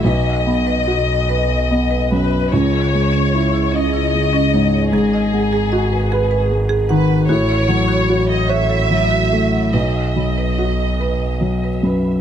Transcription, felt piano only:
X:1
M:6/8
L:1/8
Q:3/8=49
K:Bmix
V:1 name="Felt piano" clef=bass
B,,, B, F B B, F,, | C,, G, E d G, G,, | G,, G, F B G, D, | A,, F, F c F, A, |
B,,, F, F B F, [F,,B] |]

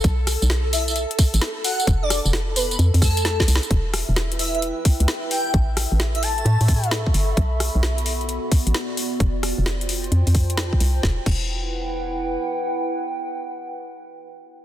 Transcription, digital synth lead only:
X:1
M:4/4
L:1/16
Q:"Swing 16ths" 1/4=131
K:Edor
V:1 name="Digital synth lead"
z6 e e z6 f2 | z d2 z3 B B z2 A3 z3 | z6 e e z6 g2 | z4 z e a6 z4 |
z16 | z16 | z16 | z16 |]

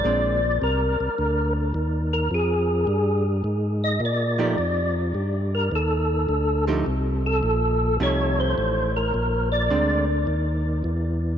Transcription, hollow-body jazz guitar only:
X:1
M:4/4
L:1/8
Q:"Swing" 1/4=105
K:Fdor
V:1 name="Hollow-body jazz guitar"
[A,CD] z6 z | z6 z [F,=A,EG] | z6 z [F,=A,EG] | z4 [F,=A,EG]3 z |
z2 [A,CD] z4 z |]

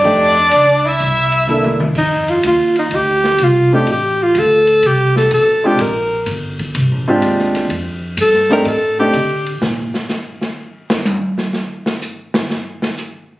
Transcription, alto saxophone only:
X:1
M:4/4
L:1/16
Q:"Swing" 1/4=125
K:Bb
V:1 name="Alto saxophone"
d6 =e8 z2 | E2 F2 F2 E2 G4 F2 G2 | G2 F2 A4 G2 A2 A2 G2 | B4 z12 |
z4 A2 B2 A2 G4- G z | z16 | z16 |]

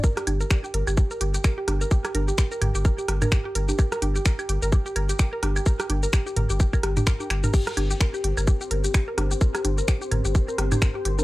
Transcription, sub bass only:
X:1
M:4/4
L:1/16
Q:"Swing 16ths" 1/4=128
K:Cdor
V:1 name="Sub bass" clef=bass
z2 G,,, z3 G,,, G,,, z2 G,,, z3 G,,, z | z2 G,,, z3 G,,, G,,, z2 G,,, z3 G,,, z | z2 G,,, z3 G,,, G,,, z2 G,,, z3 G,,, z | z2 G,,, z3 G,,, G,,, z2 G,,, z3 G,,, z |
z2 G,,, z3 G,,, G,,, z2 G,,, z3 G,,, z | z2 G,,, z3 G,,, G,,, z2 G,,, z3 G,,, z |]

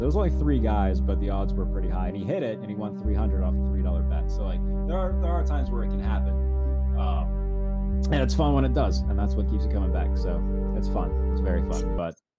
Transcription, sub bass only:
X:1
M:4/4
L:1/16
Q:1/4=80
K:Cdor
V:1 name="Sub bass" clef=bass
C,,6 G,,,4- G,,, z4 z | C,,6 G,,,4- G,,, C,,3 G,,,2 | C,,6 G,,,4 C,,6 | C,,6 G,,,4- G,,, C,,3 G,,,2 |]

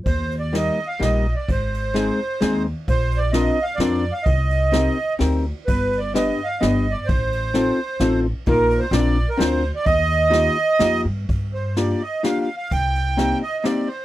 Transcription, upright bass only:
X:1
M:3/4
L:1/8
Q:1/4=129
K:Eb
V:1 name="Upright bass" clef=bass
E,,4 B,,,2 | A,,,4 E,,2 | B,,,4 F,,2 | C,,4 D,,2 |
G,,,4 G,,,2 | =A,,,4 A,,,2 | B,,,2 B,,,2 D,,2 | E,,4 F,, G,, |
[K:Gm] G,,4 z2 | C,,4 z2 |]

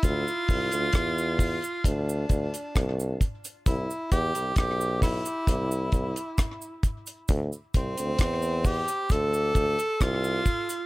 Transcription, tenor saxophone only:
X:1
M:4/4
L:1/8
Q:1/4=66
K:Ddor
V:1 name="Tenor saxophone"
F4 D3 z | E G G E4 z | z C2 G A2 F2 |]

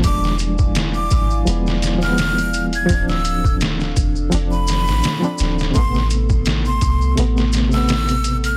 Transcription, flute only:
X:1
M:4/4
L:1/16
Q:"Swing 16ths" 1/4=84
K:Am
V:1 name="Flute"
d'2 z3 d'3 z3 f'4 ^g'- | ^g' e'3 z4 z b6 z | c'2 z3 c'3 z3 e'4 f' |]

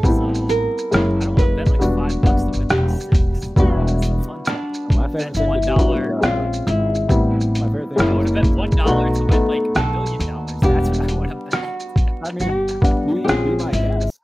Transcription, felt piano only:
X:1
M:4/4
L:1/8
Q:"Swing 16ths" 1/4=68
K:Em
V:1 name="Felt piano"
[G,B,CE]2 [^G,^A,^CE]2 [=G,B,DF] [G,B,Df]2 z | [G,B,DF]3 z2 [G,B,DF] [^G,^B,^C^E]2 | [G,B,CE]2 [^G,^A,^CE]2 [=A,B,^DF] [A,B,DA]2 z | [G,B,Df]3 z2 [G,B,Df] [^G,^B,^C^E]2 |]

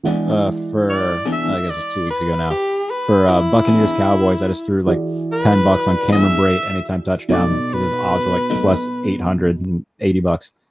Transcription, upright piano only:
X:1
M:12/8
L:1/8
Q:3/8=50
K:Emix
V:1 name="Upright piano"
[E,G,df]12 | [E,FGd]6 [B,,^DAc']6 |]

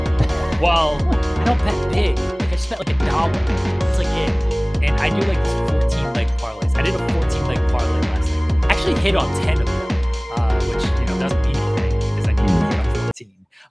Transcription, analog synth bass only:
X:1
M:4/4
L:1/16
Q:"Swing 16ths" 1/4=128
K:Abmix
V:1 name="Analog synth bass" clef=bass
E,,,2 E,,,6- E,,, E,,,2 E,,2 E,, G,,,2 | G,,,2 G,,, z6 G,,,2 G,,,2 G,,,3 | A,,,2 A,,,6- A,,, A,,,2 A,,2 A,,, B,,,2 | B,,,2 B,,, z6 B,,,2 B,,,2 E,,,3 |
E,,,2 E,,,6- E,,, E,,,2 E,,,2 E,, G,,,2 | G,,,2 G,,, z6 G,,,2 G,,, G,,,2 G,,2 | A,,,2 A,,,6- A,,, A,,,2 A,,2 A,,, B,,,2 |]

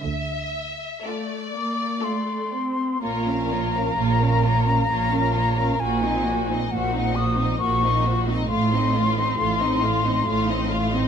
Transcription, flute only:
X:1
M:3/4
L:1/8
Q:1/4=66
K:Dm
V:1 name="Flute"
z3 d' c'2 | [K:Bbm] b6 | a2 g e' d' z | c'6 |]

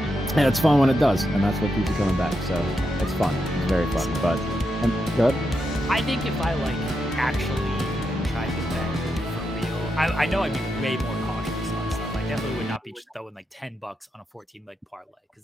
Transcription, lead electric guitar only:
X:1
M:4/4
L:1/8
Q:1/4=132
K:Amix
V:1 name="Lead electric guitar"
g6 A2 | c2 e2 f e2 d | c6 e2 | f2 e2 d f e d- |
d c2 z B e d2 | [K:A] e2 f2 e3 c- | c4- c z d2 |]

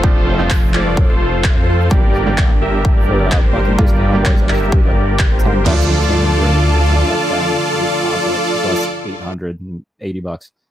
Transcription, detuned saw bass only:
X:1
M:4/4
L:1/16
Q:1/4=128
K:Dm
V:1 name="Detuned saw bass" clef=bass
F,,,3 F,,,3 F,,,3 F,,,4 F,,3 | G,,,3 G,,,3 G,,,3 G,,,4 G,,,3 | G,,,3 G,,,3 G,,,3 G,,,4 G,,,3 | D,,12 z4 |
z16 |]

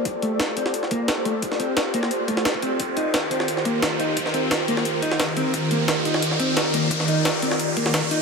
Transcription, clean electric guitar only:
X:1
M:4/4
L:1/8
Q:1/4=175
K:Eblyd
V:1 name="Clean electric guitar"
z A, z C z B, z A, | z C z B, z A, z C | z E z C z B, z E | z C z B, z E z C |
z B, z E z C z B, | z E z C z B, z E |]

